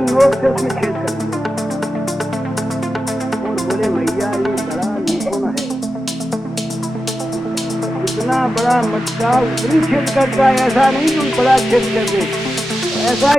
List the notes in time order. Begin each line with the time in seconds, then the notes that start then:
Already playing: A2 D3 F3 A3 G4 E5
0.07 A3, cabasa
0.20 C4, cabasa
0.32 A3, cross-stick, cabasa
0.45 A3
0.58 F4, cabasa
0.70 A3, cross-stick, cabasa
0.82 A3 E4, cabasa
0.95 C4
1.08 A3, cross-stick, cabasa
1.20 A3, cabasa
1.32 D4 F4, cabasa
1.45 A3, cross-stick
1.57 A3, cabasa
1.70 C4, cabasa
1.82 A3, cross-stick, cabasa
1.95 A3
2.07 F4, cabasa
2.20 A3, cross-stick, cabasa
2.33 A3 C4, cabasa
2.45 C4
2.57 A3, cross-stick, cabasa
2.70 A3, cabasa
2.83 F4, cabasa
2.95 A3, cross-stick
3.07 A3, cabasa
3.20 C4, cabasa
3.32 A3, cross-stick, cabasa
3.45 A3
3.58 F4, cabasa
3.70 A3, cross-stick, cabasa
3.83 A3, swell, cabasa
3.95 C4
4.07 A3, cross-stick, cabasa
4.20 A3, cabasa
4.33 F4, cabasa
4.45 A3, cross-stick
4.58 A3, cabasa
4.70 C4, cabasa
4.82 C3 E3 A3 D4 E5, riser, cabasa
4.95 C4
5.07 A3, open hi-hat, cabasa
5.20 A3, cabasa
5.33 C4 E4, cabasa
5.45 A3
5.57 A3, open hi-hat, cabasa
5.70 C4, cabasa
5.82 A3, cabasa
5.95 A3
6.07 E4, open hi-hat, cabasa
6.20 A3, cabasa
6.32 A3 E4, cabasa
6.45 C4
6.57 A3, open hi-hat, cabasa
6.70 A3, cabasa
6.83 E4, cabasa
6.95 A3
7.07 A3, open hi-hat, cabasa
7.20 C4, cabasa
7.32 A3, cabasa
7.45 A3
7.57 E4, open hi-hat, cabasa
7.70 A3, cabasa
7.82 A3, cabasa
7.95 C4
8.07 A3, open hi-hat, cabasa
8.20 A3, cabasa
8.32 E4, cabasa
8.45 A3
8.57 A3, open hi-hat, cabasa
8.70 C4, cabasa
8.83 A3 E4, cabasa
8.95 A3
9.07 E4, open hi-hat, cabasa
9.20 A3, cabasa
9.32 A3 E4, cabasa
9.45 C4
9.57 A3, open hi-hat, cabasa
9.70 A3, cabasa
9.83 E4, cabasa
9.95 A3
10.07 A3, open hi-hat, cabasa
10.20 C4, cabasa
10.33 A3 G4, cabasa
10.45 A3
10.57 E4, open hi-hat, cabasa
10.70 A3, cabasa
10.83 A3, cabasa
10.95 C4
11.08 A3, open hi-hat, cabasa
11.20 A3, cabasa
11.33 E4, cabasa
11.45 A3
11.58 A3, open hi-hat, cabasa
11.70 C4, cabasa
11.83 A3, cabasa
11.95 A3
12.07 E4, open hi-hat, cabasa
12.20 A3, cabasa
12.33 A3, cabasa
12.45 C4
12.57 A3, open hi-hat, cabasa
12.70 A3, cabasa
12.82 A2 D3 F3 F4, closed hi-hat, cabasa
12.95 A3
13.08 A3, open hi-hat, cabasa
13.20 C4, closed hi-hat, cabasa